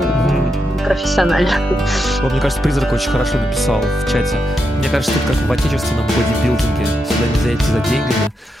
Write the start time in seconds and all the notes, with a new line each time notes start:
Already playing: D3 D4 F4
0.02 A1 A3
0.29 G1 G2
0.53 G1 G2
0.78 G3
1.03 G1 D4
1.29 G1 G3
1.54 G1 B3
1.79 G1 G4
2.04 G1 B3
2.30 G1 D4
2.56 G1 G2
2.81 G3
3.06 G1 D4
3.32 G1 G3
3.56 G1 B3
3.82 G1 G4
4.07 G1 B3
4.31 G1 D4
4.57 D2 D3, kick, closed hi-hat
4.83 D3, closed hi-hat
5.07 D2 D4, snare, closed hi-hat
5.32 D2 D3, kick, closed hi-hat
5.58 D2 A3, kick, closed hi-hat
5.82 D2 F4, closed hi-hat
6.08 D2 A3, snare, closed hi-hat
6.33 D2 D4, closed hi-hat
6.59 D2 D3, kick, closed hi-hat
6.84 D3, closed hi-hat
7.08 D2 D4, snare, closed hi-hat
7.34 D2 D3, kick, closed hi-hat
7.59 D2 A3, kick, closed hi-hat
7.84 D2 F4, closed hi-hat
8.10 G1 A3, snare, closed hi-hat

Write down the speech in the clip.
mm-hmm. непрофессионально. Mm-hmm. Вот, мне кажется, Призрак очень хорошо написал в чате. Мне кажется, тут как в отечественном бодибилдинге. Сюда нельзя идти за деньгами.